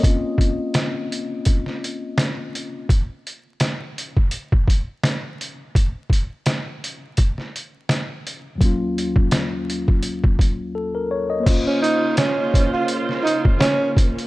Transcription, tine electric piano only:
0.00 2.82 A#3 medium
0.00 2.84 C4 medium
0.00 2.85 C#4 medium
0.00 0.21 D#5 medium
0.07 2.87 F4 medium
8.56 11.40 D#2 medium
8.56 11.41 F#3 medium
8.61 11.39 A#3 medium
8.61 11.44 C#4 medium
8.65 11.45 F4 medium
10.75 10.94 A4 medium
10.95 11.10 A#4 medium
11.11 11.30 C#5 medium
11.30 11.64 D#5 medium
11.40 14.25 A#3 medium
11.40 14.26 C5 medium
11.47 14.26 C#4 medium
11.47 14.26 F4 medium

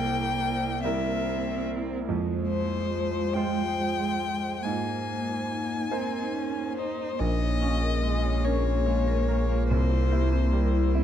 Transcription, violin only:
0.00 0.82 G5 medium
0.83 1.64 E5 medium
2.48 3.35 C5 medium
3.34 4.64 G5 medium
4.62 6.76 G#5 medium
6.77 7.21 C5 medium
7.20 8.46 D#5 medium
8.44 9.68 C#5 medium
9.69 11.04 C5 medium

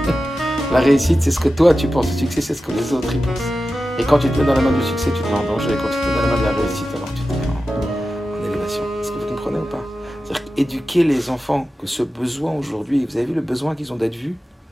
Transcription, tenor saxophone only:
0.07 0.36 C#4 medium
0.39 0.62 D#4 loud
0.60 0.93 C#4 medium
3.27 3.37 F#3 medium
3.39 3.74 A#3 medium
3.73 4.07 B3 medium
4.06 4.41 C#4 medium
4.39 4.58 D#4 loud
4.58 5.20 A#3 medium
5.24 5.54 G#3 medium
5.58 7.40 C#4 loud
7.83 10.93 G#3 medium

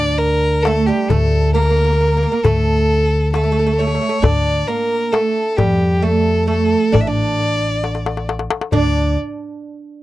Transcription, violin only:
0.00 0.19 D5 loud
0.18 0.64 A#4 loud
0.62 0.88 A4 medium
0.86 1.10 G4 medium
1.08 1.52 A4 medium
1.53 2.44 A#4 medium
2.43 3.32 A4 medium
3.32 3.80 A4 medium
3.78 4.25 C#5 medium
4.23 4.69 D5 medium
4.68 5.13 A#4 medium
5.12 5.58 A4 medium
5.57 6.04 G4 medium
6.03 6.48 A4 medium
6.48 6.95 A4 medium
6.93 7.02 D5 medium
7.01 7.09 E5 medium
7.07 8.28 D5 medium
8.73 9.15 D5 medium

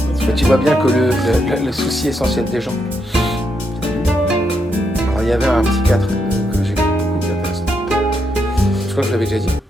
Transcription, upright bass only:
0.00 0.39 C2 medium
0.43 1.29 G2 medium
1.33 2.20 D#2 loud
2.24 3.10 G#1 medium
3.14 4.01 A#1 loud
4.05 4.91 F2 medium
4.95 5.82 C2 loud
5.86 6.07 G2 medium
6.09 6.29 C3 medium
6.31 6.52 A#2 medium
6.54 6.74 G2 medium
6.76 7.63 F2 medium
7.67 8.53 C2 medium
8.57 9.44 G2 loud
9.48 9.59 D2 medium

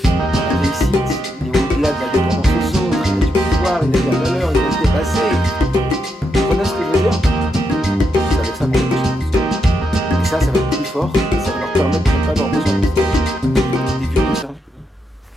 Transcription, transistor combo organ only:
0.19 0.82 A#3 medium
0.19 0.82 D#4 medium
0.19 0.82 G4 medium
1.83 2.15 A#3 medium
1.83 2.15 D#4 medium
1.83 2.16 G4 loud
2.44 2.68 A#3 medium
2.44 2.69 D#4 medium
2.44 2.69 G4 medium
2.91 3.14 A#3 medium
2.91 3.14 D#4 medium
2.91 3.14 F4 medium
3.36 3.75 A#3 medium
3.36 3.75 D#4 medium
3.36 3.76 G4 medium
3.96 4.11 D5 medium
4.13 4.34 A#3 medium
4.13 4.34 D#4 medium
4.13 4.35 F4 medium
4.13 4.25 D#5 medium
4.26 4.53 F5 medium
4.56 4.79 A#3 medium
4.56 4.80 D#4 medium
4.56 4.80 G4 loud
4.56 4.83 A#5 medium
5.01 5.63 A#3 medium
5.01 5.63 D#4 medium
5.01 5.64 G4 loud
6.63 6.95 A#3 medium
6.63 6.96 D#4 medium
6.63 6.95 F4 medium
7.24 7.49 A#3 medium
7.24 7.49 D#4 medium
7.24 7.49 G4 medium
7.70 7.93 A#3 medium
7.70 7.94 D#4 medium
7.70 7.94 G4 medium
8.15 8.55 A#3 medium
8.15 8.55 D#4 medium
8.15 8.55 G4 medium
8.90 9.13 A#3 medium
8.90 9.14 D#4 medium
8.90 9.14 G4 medium
9.34 9.58 A#3 medium
9.34 9.59 D#4 medium
9.34 9.59 G4 medium
9.81 10.43 A#3 medium
9.81 10.44 D#4 medium
9.81 10.44 G4 medium
11.46 11.77 A#3 medium
11.46 11.77 D#4 medium
11.46 11.77 G#4 medium
12.07 12.30 A#3 medium
12.07 12.31 D#4 medium
12.07 12.31 G4 medium
12.55 12.76 A#3 medium
12.55 12.76 D#4 medium
12.55 12.77 G4 medium
12.97 13.36 A#3 medium
12.97 13.37 D#4 medium
12.97 13.37 G4 medium
13.75 13.96 A#3 medium
13.75 13.97 D#4 medium
13.75 13.97 G4 medium
14.17 14.41 A#3 medium
14.17 14.41 D#4 medium
14.17 14.42 G4 medium

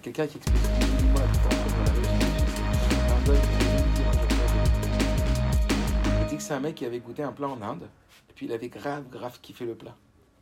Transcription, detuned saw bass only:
0.47 0.98 G#1 medium
0.99 1.33 G#1 loud
1.34 1.85 G#1 loud
1.86 2.37 G#1 loud
2.39 2.72 G#1 loud
2.74 3.25 B1 loud
3.26 3.77 G#1 loud
3.78 4.12 G#1 loud
4.13 4.64 G#1 loud
4.66 5.16 G#1 medium
5.18 5.51 B1 loud
5.70 6.04 G#1 loud
6.05 6.21 G#1 loud

